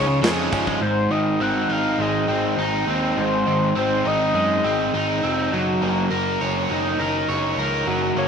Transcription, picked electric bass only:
Already playing: C#2
0.22 F2
0.53 G1
0.80 G#1
1.10 G#1
1.39 G#1
1.69 G#1
1.99 G#1
2.28 G#1
2.58 G#1
2.87 D#2
3.17 G#1
3.47 G#1
3.76 G#1
4.05 G#1
4.34 F#2
4.64 G#1
4.94 G#1
5.23 F1
5.52 F#1
5.82 F#1
6.11 F#1
6.41 F#1
6.70 F#1
6.98 F#1
7.28 F#1
7.57 C#2
7.86 F#1
8.15 F#1

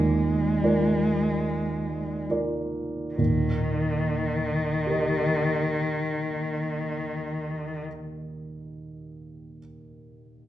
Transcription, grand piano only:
Already playing: D#2 F4 A#4 D5
0.63 F4 A#4 D5
2.29 F4 A#4 D5
3.18 D#2 A#2
4.86 G4 A#4
4.91 D#5

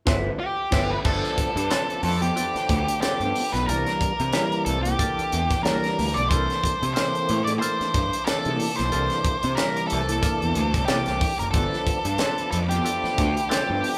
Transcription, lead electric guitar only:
0.40 G4
0.90 B4
1.05 A4
2.03 A4
2.22 G4
3.01 G4
3.52 B4
3.66 A#4
4.65 A4
4.83 G4
5.63 A#4
6.14 D5
6.29 C5
6.94 C5
7.44 D5
7.59 C5
8.24 A4
8.76 C5
9.55 A#4
9.88 A4
10.86 G4
11.39 A#4
11.51 A4
12.51 A4
12.69 G4
13.49 G4

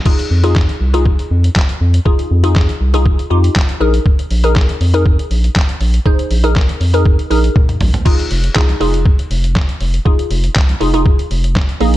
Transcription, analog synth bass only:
0.31 F2
0.81 C2
1.31 F2
1.81 F2
2.31 F2
2.81 C2
3.31 F2
3.81 A#1
4.31 A#1
4.81 F2
5.31 A#1
5.81 A#1
6.31 A#1
6.81 F2
7.31 A#1
7.81 A#1
8.31 F1
8.56 C2
8.81 F1
9.31 F1
9.81 F1
10.31 F1
10.56 C2
10.81 F1
11.31 F1
11.81 A#1

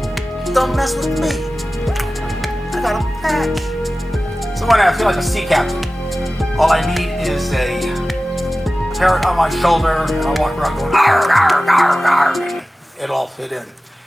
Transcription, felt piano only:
0.17 G#4
0.46 F4
1.03 D#4
1.87 G#4
2.44 G#4
2.72 F4
3.29 D#4
4.14 G#4
4.71 G#4
4.99 F4
5.56 F4
6.41 G#4
6.96 G#4
7.25 F4
7.82 F4
8.66 G#4
9.23 G#4
9.51 F4
10.08 D#4
10.93 G4
11.50 G4
11.78 F4
12.35 F4

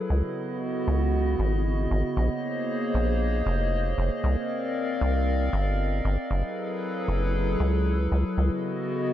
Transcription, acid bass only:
0.10 C#2
0.88 C#2
1.39 G#1
1.91 G#1
2.17 A#1
2.94 A#1
3.46 F1
3.98 F1
4.24 C2
5.01 C2
5.53 G1
6.05 G1
6.31 F#1
7.08 F#1
7.60 C#2
8.12 C#2
8.38 C#2

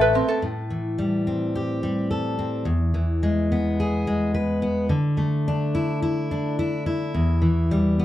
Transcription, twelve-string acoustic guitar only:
Already playing: A2 E3 B3 C4 E4
0.14 C4 E4
0.27 B3 C4 E4

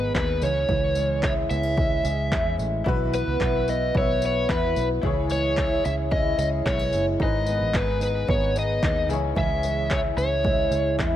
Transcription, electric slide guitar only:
Already playing: B4
0.15 B4
0.43 C#5
1.24 C#5
1.51 E5
3.15 B4
3.69 D#5
3.98 C#5
4.26 C#5
4.51 B4
5.32 C#5
5.86 E5
6.12 D#5
6.39 D#5
6.67 C#5
7.23 D#5
7.76 B4
8.03 B4
8.30 C#5
8.59 D#5
9.38 E5
9.92 C#5
10.18 C#5

